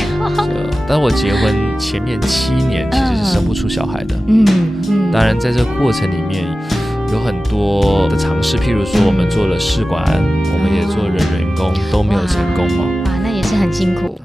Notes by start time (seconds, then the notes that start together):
Already playing: B3 G4
0.00 G1 G2 F3 B3 D4 F4 G4
0.35 closed hi-hat
0.72 A4, kick, closed hi-hat
1.09 C2 C3 C#3 A#3 C4 D#4 G4, kick, closed hi-hat
1.19 D#3
1.48 closed hi-hat
1.85 F4, closed hi-hat
2.21 C2 C3 C#3 A#3 C4 E4 G4, snare, clap, closed hi-hat
2.27 G3 A#3 E4
2.31 E3
2.60 closed hi-hat
2.97 kick, closed hi-hat
3.30 F1 D#3 G#3 C4 D#4 F4, closed hi-hat
3.34 C4 F4, kick
3.72 closed hi-hat
4.09 kick, closed hi-hat
4.47 C2, snare, clap, closed hi-hat
4.83 closed hi-hat
4.87 G#4
5.20 A#4, kick, closed hi-hat
5.55 D#2 D#3 A#3 C#4 D#4, kick, closed hi-hat
5.59 D#3 A#3 C#4 F4 F#4 G4
5.66 G5
5.96 closed hi-hat
6.33 closed hi-hat
6.38 G#4
6.70 A#1 A#3 G4, snare, clap, closed hi-hat
6.74 C#4
7.08 closed hi-hat
7.45 kick, closed hi-hat
7.82 D#2 D#3 A#3 C#4 D#4, kick, closed hi-hat
7.86 C#4 E4 G4 A#4
7.93 F4
8.20 closed hi-hat
8.57 kick, closed hi-hat
8.61 C5
8.93 A#1, snare, clap, closed hi-hat
8.98 C#4 G4 A#4
9.31 closed hi-hat
9.69 kick, closed hi-hat
9.74 C#5
10.05 D#2 D#3 G#3 C4 G5, kick, closed hi-hat
10.09 G#3 C4 D#4 G4 A#4 G5
10.45 closed hi-hat
10.82 G#4, closed hi-hat
11.19 D#2 C4 G4, snare, clap, closed hi-hat
11.56 closed hi-hat
11.94 kick, closed hi-hat
12.28 C#2 C#3 F3 G#3 C4 F4 G#4, kick, closed hi-hat
12.33 G#3 C4 F4 G#4
12.69 closed hi-hat
13.05 G#4, kick, closed hi-hat
13.42 G#1 G#3 C4 F4, snare, clap, closed hi-hat
13.81 closed hi-hat